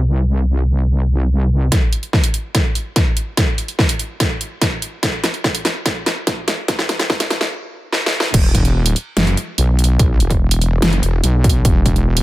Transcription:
Already playing: wobble bass C2
1.72 kick, snare, closed hi-hat
1.93 closed hi-hat
2.03 closed hi-hat
2.13 kick, snare
2.24 closed hi-hat
2.34 closed hi-hat
2.55 kick, snare, closed hi-hat
2.75 closed hi-hat
2.96 kick, snare, closed hi-hat
3.17 closed hi-hat
3.37 kick, snare, closed hi-hat
3.58 closed hi-hat
3.68 closed hi-hat
3.79 kick, snare
3.89 closed hi-hat
3.99 closed hi-hat
4.20 kick, snare, closed hi-hat
4.41 closed hi-hat
4.61 kick, snare, closed hi-hat
4.82 closed hi-hat
5.03 kick, snare, closed hi-hat
5.24 snare, closed hi-hat
5.34 closed hi-hat
5.44 kick, snare
5.55 closed hi-hat
5.65 snare, closed hi-hat
5.86 kick, snare, closed hi-hat
6.06 snare, closed hi-hat
6.27 kick, snare, closed hi-hat
6.48 snare, closed hi-hat
6.68 kick, snare, closed hi-hat
6.79 snare
6.89 snare, closed hi-hat
6.99 snare, closed hi-hat
7.10 kick, snare
7.20 snare, closed hi-hat
7.30 snare, closed hi-hat
7.41 snare
7.93 snare
8.06 snare
8.20 snare
8.34 wobble bass E1, kick, closed hi-hat, crash
8.55 wobble bass E1, kick, closed hi-hat
8.65 closed hi-hat
8.86 closed hi-hat
8.96 closed hi-hat
9.17 wobble bass F#1, snare, closed hi-hat
9.27 closed hi-hat
9.37 closed hi-hat
9.58 wobble bass B1, closed hi-hat
9.79 closed hi-hat
9.84 closed hi-hat
9.99 wobble bass B1, kick, closed hi-hat
10.20 wobble bass E1, closed hi-hat
10.30 kick, closed hi-hat
10.51 closed hi-hat
10.62 closed hi-hat
10.82 wobble bass F#1, snare, closed hi-hat
10.93 closed hi-hat
11.03 wobble bass E1, closed hi-hat
11.24 wobble bass B1, closed hi-hat
11.44 kick, closed hi-hat
11.49 closed hi-hat
11.65 wobble bass E1, kick, closed hi-hat
11.86 wobble bass E1, kick, closed hi-hat
11.96 closed hi-hat
12.17 closed hi-hat

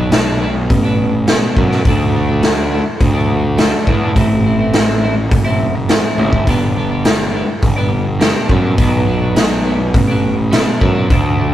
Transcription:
Already playing: picked electric bass B1, clean electric guitar D4
0.00 clean electric guitar F#3 B3
0.10 clean electric guitar B2 F#3 B3, snare, open hi-hat
0.14 clean electric guitar D4
0.40 clean electric guitar B2 F#3 B3 D4
0.55 muted clean electric guitar stroke
0.70 picked electric bass A1, kick, open hi-hat
0.83 clean electric guitar F#3 B3 D4
1.13 muted clean electric guitar stroke
1.27 clean electric guitar B2 F#3 B3 D4, snare, open hi-hat
1.56 picked electric bass F#2, clean electric guitar B2 F#3 B3 D4, kick
1.70 clean electric guitar F#3 B3 D4, snare
1.85 picked electric bass D2, clean electric guitar D3 F#3 A3, kick, open hi-hat
1.89 clean electric guitar D4
2.14 clean electric guitar D3 F#3 A3 D4
2.27 clean electric guitar F#3 A3 D4
2.42 clean electric guitar D3 F#3 A3 D4, snare, open hi-hat
2.71 clean electric guitar D3 F#3 A3 D4
2.86 muted clean electric guitar stroke
3.00 picked electric bass D2, kick, open hi-hat
3.14 clean electric guitar F#3 A3 D4
3.44 muted clean electric guitar stroke
3.57 clean electric guitar D3 F#3 A3 D4, snare, open hi-hat
3.87 picked electric bass E2, clean electric guitar D3 F#3 A3, kick
3.91 clean electric guitar D4
4.01 clean electric guitar F#3 A3 D4
4.15 picked electric bass A1, clean electric guitar A2 E3 A3 C4 E4, kick, open hi-hat
4.44 clean electric guitar E3 A3 C4 E4
4.59 clean electric guitar A3 C4 E4
4.73 clean electric guitar A2 E3 A3 C4 E4, snare, open hi-hat
5.01 clean electric guitar E3 A3 C4 E4
5.16 muted clean electric guitar stroke
5.31 picked electric bass F#1, kick, open hi-hat
5.44 clean electric guitar A3 C4 E4
5.76 muted clean electric guitar stroke
5.89 clean electric guitar A2 E3 A3 C4 E4, snare, open hi-hat
6.17 picked electric bass A1, clean electric guitar E3 A3 C4 E4, high tom
6.32 picked electric bass G1, clean electric guitar A3 C4 E4, kick
6.47 picked electric bass G1, clean electric guitar G2 D3 G3 B3 D4, kick, open hi-hat
6.75 clean electric guitar D3 G3 B3 D4
6.90 clean electric guitar G3 B3 D4
7.03 clean electric guitar G2 D3 G3 B3 D4, snare, open hi-hat
7.32 clean electric guitar D3 G3 B3 D4
7.48 muted clean electric guitar stroke
7.62 picked electric bass G1, kick, open hi-hat
7.76 clean electric guitar G3 B3 D4
8.06 muted clean electric guitar stroke
8.20 clean electric guitar G2 D3 G3 B3 D4, snare, open hi-hat
8.49 picked electric bass F#2, clean electric guitar D3 G3 B3 D4, kick
8.63 clean electric guitar G3 B3 D4
8.77 picked electric bass B1, clean electric guitar B2 F#3 B3 D4, kick, open hi-hat
9.05 clean electric guitar B2 F#3 B3 D4
9.20 clean electric guitar F#3 B3 D4
9.35 clean electric guitar B2 F#3 B3 D4, snare, open hi-hat
9.64 clean electric guitar B2 F#3 B3 D4
9.80 muted clean electric guitar stroke
9.94 picked electric bass A1, kick, open hi-hat
10.08 clean electric guitar F#3 B3 D4
10.37 muted clean electric guitar stroke
10.51 clean electric guitar B2 F#3 B3 D4, snare, open hi-hat
10.79 picked electric bass F#2, clean electric guitar B2 F#3 B3 D4, kick
10.94 clean electric guitar F#3 B3 D4
11.08 picked electric bass D2, clean electric guitar D3 F#3 A3 D4, kick, open hi-hat
11.38 clean electric guitar D3 F#3 A3 D4

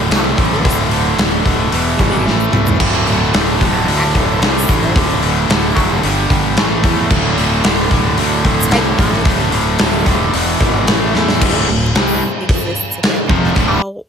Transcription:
Already playing: distorted electric guitar D3
0.10 fingered electric bass C2, distorted electric guitar D2 A2 D3, snare, open hi-hat
0.37 fingered electric bass A1, distorted electric guitar D2 A2 D3, kick, open hi-hat
0.53 snare
0.64 fingered electric bass D1, distorted electric guitar D2 A2 D3, kick, open hi-hat
0.90 distorted electric guitar D2 A2 D3, open hi-hat
1.18 fingered electric bass D1, distorted electric guitar D2 A2 D3, snare, open hi-hat
1.44 fingered electric bass D1, distorted electric guitar D2 A2 D3, kick, open hi-hat
1.71 fingered electric bass E1, distorted electric guitar E2 B2 E3, open hi-hat
1.99 fingered electric bass G#1, distorted electric guitar E2 B2 E3, kick, open hi-hat
2.25 fingered electric bass A1, distorted electric guitar A2 E3 A3, snare
2.52 fingered electric bass C2, distorted electric guitar A2 E3 A3, mid tom
2.67 floor tom
2.78 fingered electric bass D1, distorted electric guitar D2 A2 D3, kick, splash, crash
3.07 distorted electric guitar D2 A2 D3, open hi-hat
3.33 fingered electric bass D1, distorted electric guitar D2 A2 D3, snare, open hi-hat
3.59 fingered electric bass D1, distorted electric guitar D2 A2 D3, kick, open hi-hat
3.87 distorted electric guitar D2 A2 D3, fingered electric bass D2, open hi-hat
4.14 fingered electric bass D1, distorted electric guitar D2 A2 D3, kick, open hi-hat
4.41 fingered electric bass C2, distorted electric guitar D2 A2 D3, snare, open hi-hat
4.68 fingered electric bass A1, distorted electric guitar D2 A2 D3, kick, open hi-hat
4.96 fingered electric bass D1, distorted electric guitar D2 A2 D3, kick, open hi-hat
5.23 distorted electric guitar D2 A2 D3, open hi-hat
5.49 fingered electric bass D1, distorted electric guitar D2 A2 D3, snare, open hi-hat
5.75 fingered electric bass F1, distorted electric guitar D2 A2 D3, kick, open hi-hat
6.03 fingered electric bass G1, distorted electric guitar G2 D3 G3, open hi-hat
6.30 fingered electric bass G1, distorted electric guitar G2 D3 G3, kick, open hi-hat
6.57 fingered electric bass A1, distorted electric guitar A2 E3 A3, snare, open hi-hat
6.84 fingered electric bass E2, distorted electric guitar A2 E3 A3, kick, open hi-hat
7.10 fingered electric bass D1, distorted electric guitar D2 A2 D3, kick, crash
7.38 distorted electric guitar D2 A2 D3, open hi-hat
7.64 fingered electric bass D1, distorted electric guitar D2 A2 D3, snare, open hi-hat
7.91 fingered electric bass D1, distorted electric guitar D2 A2 D3, kick, open hi-hat
8.18 distorted electric guitar D2 A2 D3, fingered electric bass D2, open hi-hat
8.45 fingered electric bass D1, distorted electric guitar D2 A2 D3, kick, open hi-hat
8.71 fingered electric bass C2, distorted electric guitar D2 A2 D3, snare, open hi-hat
8.99 fingered electric bass A1, distorted electric guitar D2 A2 D3, kick, open hi-hat
9.13 snare
9.25 fingered electric bass D1, distorted electric guitar D2 A2 D3, kick, open hi-hat
9.52 distorted electric guitar D2 A2 D3, open hi-hat
9.79 fingered electric bass D1, distorted electric guitar D2 A2 D3, snare, open hi-hat
10.06 fingered electric bass D#1, distorted electric guitar D2 A2 D3, kick, open hi-hat
10.32 fingered electric bass E1, distorted electric guitar E2 B2 E3, open hi-hat
10.60 fingered electric bass G#1, distorted electric guitar E2 B2 E3, kick, open hi-hat
10.86 fingered electric bass A1, distorted electric guitar A2 E3 A3, snare, open hi-hat
11.14 fingered electric bass E2, distorted electric guitar A2 E3 A3, snare
11.28 snare
11.41 fingered electric bass D1, distorted electric guitar D2 A2 D3, kick, crash
11.69 fingered electric bass D1, distorted electric guitar D2 A2
11.95 fingered electric bass C2, distorted electric guitar C3 G3 C4, snare, crash
12.49 kick, crash
13.03 snare, crash
13.29 fingered electric bass F1, distorted electric guitar F2 C3 F3, kick
13.44 snare
13.55 fingered electric bass D1, distorted electric guitar D2 A2 D3, kick, crash

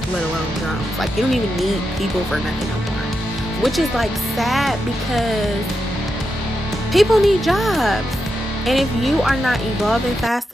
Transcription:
Already playing: cello A3
0.02 fingered electric bass D1, distorted electric guitar D2 A2 D3, kick, crash
0.55 fingered electric bass D1, distorted electric guitar D2 A2, cello A3, snare, crash
0.80 fingered electric bass G1, distorted electric guitar G2 D3 G3, snare
0.94 cello G3
1.07 fingered electric bass A1, distorted electric guitar A2 E3 A3, kick, crash
1.32 cello F#3, kick
1.58 fingered electric bass F1, distorted electric guitar F2 C3 F3, snare, crash
1.72 snare
1.83 fingered electric bass D1, distorted electric guitar D2 A2 D3
1.97 kick
2.08 fingered electric bass D1, distorted electric guitar D2 A2 D3, cello A3, kick, crash
2.35 cello A3
2.61 fingered electric bass D1, distorted electric guitar D2 A2, snare, crash
2.85 fingered electric bass G1, distorted electric guitar G2 D3 G3, kick
3.12 fingered electric bass A1, distorted electric guitar A2 E3 A3, kick, crash
3.38 kick
3.64 fingered electric bass F1, distorted electric guitar F2 C3 F3, cello B3, snare, crash
3.88 fingered electric bass D1, distorted electric guitar D2 A2 D3
4.03 cello A3, kick
4.14 fingered electric bass D1, distorted electric guitar D2 A2 D3, kick, crash
4.66 fingered electric bass D1, distorted electric guitar D2 A2, cello A3, snare, crash
4.92 fingered electric bass G1, distorted electric guitar G2 D3 G3, snare
5.05 cello G3
5.17 fingered electric bass A1, distorted electric guitar A2 E3 A3, kick, crash
5.43 cello F#3, kick
5.68 fingered electric bass F1, distorted electric guitar F2 C3 F3, snare, crash
5.93 fingered electric bass D1, distorted electric guitar D2 A2 D3
6.08 kick
6.19 fingered electric bass D1, distorted electric guitar D2 A2 D3, cello A3, kick, crash
6.46 cello A3
6.71 fingered electric bass D1, distorted electric guitar D2 A2, snare, crash
6.97 fingered electric bass G1, distorted electric guitar G2 D3 G3, kick
7.23 fingered electric bass A1, distorted electric guitar A2 E3 A3, kick, crash
7.49 kick
7.74 fingered electric bass F1, distorted electric guitar F2 C3 F3, cello B3, snare, crash
7.88 snare
8.13 cello A3, kick
8.24 fingered electric bass D1, distorted electric guitar D2 A2 D3, kick, crash
8.76 fingered electric bass D1, distorted electric guitar D2 A2, cello A3, snare, crash
9.02 fingered electric bass G1, distorted electric guitar G2 D3 G3, snare
9.17 cello G3
9.28 fingered electric bass A1, distorted electric guitar A2 E3 A3, kick, crash
9.55 cello F#3, kick
9.79 fingered electric bass F1, distorted electric guitar F2 C3 F3, snare, crash
9.94 snare
10.06 fingered electric bass D1, distorted electric guitar D2 A2 D3
10.19 kick

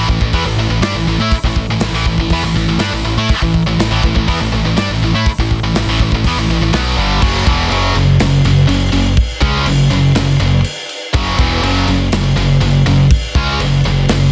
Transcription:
0.08 picked electric bass A1, distorted electric guitar A2 E3, kick
0.20 picked electric bass A1, distorted electric guitar A2 E3, kick
0.33 picked electric bass E2, distorted electric guitar E3 B3, kick, open hi-hat
0.44 picked electric bass A1, distorted electric guitar A2 E3
0.56 picked electric bass A1, distorted electric guitar A2 E3
0.69 picked electric bass A1, distorted electric guitar A2 E3
0.80 picked electric bass G2, distorted electric guitar G3 D4, snare, open hi-hat
0.94 picked electric bass A1, distorted electric guitar A2 E3
1.06 picked electric bass A1, distorted electric guitar A2 E3
1.18 picked electric bass A2, distorted electric guitar A3 E4
1.32 kick, open hi-hat
1.43 picked electric bass A1, distorted electric guitar A2 E3, kick
1.56 kick
1.68 picked electric bass A1, distorted electric guitar A2 E3
1.80 picked electric bass A1, distorted electric guitar A2 E3, snare, open hi-hat
1.91 picked electric bass A1, distorted electric guitar A2
1.95 distorted electric guitar E3
2.05 picked electric bass A1, distorted electric guitar A2 E3, kick
2.18 picked electric bass A1, distorted electric guitar A2 E3, kick
2.30 picked electric bass E2, distorted electric guitar E3 B3, kick, open hi-hat
2.42 picked electric bass A1, distorted electric guitar A2 E3
2.54 picked electric bass A1, distorted electric guitar A2 E3
2.68 picked electric bass A1, distorted electric guitar A2 E3
2.78 picked electric bass G2, distorted electric guitar G3 D4, snare, open hi-hat
2.92 picked electric bass A1, distorted electric guitar A2 E3
3.05 picked electric bass A1, distorted electric guitar A2 E3
3.17 picked electric bass A2, distorted electric guitar A3 E4
3.29 kick, open hi-hat
3.42 picked electric bass A1, distorted electric guitar A2 E3, kick
3.54 kick
3.65 picked electric bass A1, distorted electric guitar A2 E3
3.77 picked electric bass A1, distorted electric guitar A2 E3, snare, open hi-hat
3.90 picked electric bass A1, distorted electric guitar A2 E3
4.03 picked electric bass A1, distorted electric guitar A2 E3, kick
4.15 picked electric bass A1, distorted electric guitar A2 E3, kick
4.28 picked electric bass E2, distorted electric guitar E3 B3, kick, open hi-hat
4.40 picked electric bass A1, distorted electric guitar A2 E3
4.52 picked electric bass A1, distorted electric guitar A2 E3
4.64 picked electric bass A1, distorted electric guitar A2 E3
4.76 picked electric bass G2, distorted electric guitar G3 D4, snare, open hi-hat
4.89 picked electric bass A1, distorted electric guitar A2 E3
5.01 picked electric bass A1, distorted electric guitar A2 E3
5.13 picked electric bass A2, distorted electric guitar A3 E4
5.26 kick, open hi-hat
5.38 picked electric bass A1, distorted electric guitar A2 E3, kick
5.51 kick
5.62 picked electric bass A1, distorted electric guitar A2 E3
5.74 picked electric bass A1, distorted electric guitar A2 E3, snare, open hi-hat
5.86 picked electric bass A1, distorted electric guitar A2 E3
5.99 picked electric bass A1, distorted electric guitar A2 E3, kick
6.12 picked electric bass A1, distorted electric guitar A2 E3, kick
6.24 picked electric bass E2, distorted electric guitar E3 B3, kick, open hi-hat
6.36 picked electric bass A1, distorted electric guitar A2 E3
6.48 picked electric bass A1, distorted electric guitar A2 E3
6.60 picked electric bass A1, distorted electric guitar A2 E3
6.73 picked electric bass B1, distorted electric guitar B2 F#3 B3, snare, open hi-hat
6.97 picked electric bass G1, distorted electric guitar G2 D3 G3
7.22 picked electric bass F#1, distorted electric guitar F#2 C#3 F#3, kick, crash
7.45 picked electric bass E1, distorted electric guitar E2 B2 E3, kick, crash
7.70 picked electric bass F#1, distorted electric guitar F#2 C#3 F#3, crash
7.95 picked electric bass F#1, distorted electric guitar F#2 C#3, crash
8.20 picked electric bass F#1, distorted electric guitar F#2 C#3, snare, crash
8.44 picked electric bass F#1, distorted electric guitar F#2 C#3, crash
8.68 picked electric bass F#1, distorted electric guitar F#2 C#3, crash
8.92 picked electric bass F#1, distorted electric guitar F#2 C#3, crash
9.17 kick, crash
9.41 picked electric bass C#2, distorted electric guitar C#3 G#3 C#4, kick, crash
9.66 picked electric bass F#1, distorted electric guitar F#2 C#3, crash
9.90 picked electric bass F#1, distorted electric guitar F#2 C#3, crash
10.15 picked electric bass F#1, distorted electric guitar F#2 C#3, snare, crash
10.40 picked electric bass F#1, distorted electric guitar F#2 C#3, crash
10.64 crash
10.89 crash
11.14 picked electric bass F#1, distorted electric guitar F#2 C#3 F#3, kick, crash
11.38 picked electric bass E1, distorted electric guitar E2 B2 E3, kick, crash
11.62 picked electric bass F#1, distorted electric guitar F#2 C#3 F#3, crash
11.87 picked electric bass F#1, distorted electric guitar F#2 C#3, crash
12.12 picked electric bass F#1, distorted electric guitar F#2 C#3, snare, crash
12.36 picked electric bass F#1, distorted electric guitar F#2 C#3, crash
12.61 picked electric bass F#1, distorted electric guitar F#2 C#3, crash
12.85 picked electric bass F#1, distorted electric guitar F#2 C#3, crash
13.11 kick, crash
13.35 picked electric bass C#2, distorted electric guitar C#3 G#3 C#4, kick, crash
13.58 picked electric bass F#1, distorted electric guitar F#2 C#3, crash
13.84 picked electric bass F#1, distorted electric guitar F#2 C#3, crash
14.08 picked electric bass F#1, distorted electric guitar F#2 C#3, snare, crash

